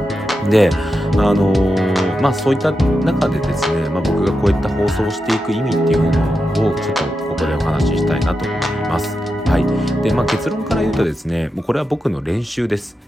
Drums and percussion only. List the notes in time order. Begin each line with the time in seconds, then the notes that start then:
0.10 closed hi-hat
0.30 clap, closed hi-hat
0.51 closed hi-hat
0.71 kick, closed hi-hat
0.93 closed hi-hat
1.13 kick, closed hi-hat
1.35 closed hi-hat
1.55 kick, closed hi-hat
1.77 closed hi-hat
1.97 clap, closed hi-hat
2.19 closed hi-hat
2.38 closed hi-hat
2.60 closed hi-hat
2.80 kick, closed hi-hat
3.02 closed hi-hat
3.21 closed hi-hat
3.43 closed hi-hat
3.63 clap, closed hi-hat
3.85 closed hi-hat
4.05 closed hi-hat
4.27 closed hi-hat
4.46 kick, closed hi-hat
4.69 closed hi-hat
4.88 kick, closed hi-hat
5.10 closed hi-hat
5.31 clap, closed hi-hat
5.52 closed hi-hat
5.72 closed hi-hat
5.94 closed hi-hat
6.13 kick, closed hi-hat
6.35 closed hi-hat
6.55 closed hi-hat
6.77 closed hi-hat
6.97 clap, closed hi-hat
7.19 closed hi-hat
7.38 closed hi-hat
7.60 closed hi-hat
7.80 kick, closed hi-hat
8.02 closed hi-hat
8.21 kick, closed hi-hat
8.43 closed hi-hat
8.63 clap, closed hi-hat
8.85 closed hi-hat
9.04 closed hi-hat
9.26 closed hi-hat
9.46 kick, closed hi-hat
9.68 closed hi-hat
9.87 closed hi-hat
10.09 closed hi-hat
10.29 clap, closed hi-hat
10.51 closed hi-hat
10.71 closed hi-hat
10.93 closed hi-hat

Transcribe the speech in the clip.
であのー、まあそういった中でですね、まあ、僕がこういった放送をしていく意味っていうのをちょっとここでお話ししたいなと思います。はい。で、まあ結論から言うとですね、もうこれは僕の練習です。